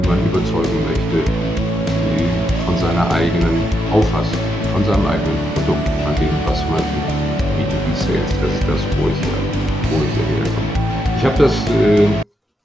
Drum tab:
CC |----------------|----------------|----------------|----------------|
RD |x-x-x-x-x-x-x-x-|x-x-x-x-x-x-x-x-|x-x-x-x-x-x-x-x-|x-x-x-x-x-x-x-x-|
SD |----o-------o---|----o-------o---|----o-------o---|----o-------o---|
BD |o-----o-o-o-----|o-----o-o-o-----|o-----o-o-o-----|o-----o-o-o----o|

CC |x---------------|
RD |--x-x-x-x-x-x-x-|
SD |----o-------o---|
BD |o-----o-o-o-----|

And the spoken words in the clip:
man überzeugen möchte äh, von seiner eigenen Auffassung, von seinem eigenen Produkt, von dem, was man tut. B2B Sales, das ist das, wo ich ja, wo ich hierher komme. Ich habe das äh,